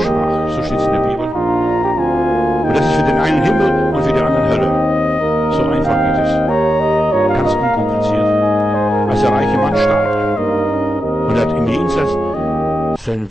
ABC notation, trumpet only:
X:1
M:4/4
L:1/8
Q:1/4=93
K:Ebmix
V:1 name="Trumpet"
e2 e z b2 a2 | g2 g2 e2 e2- | e2 g2 b2 b2- | b z a2 a2 f2 |
e2 e2 d2 e2 |]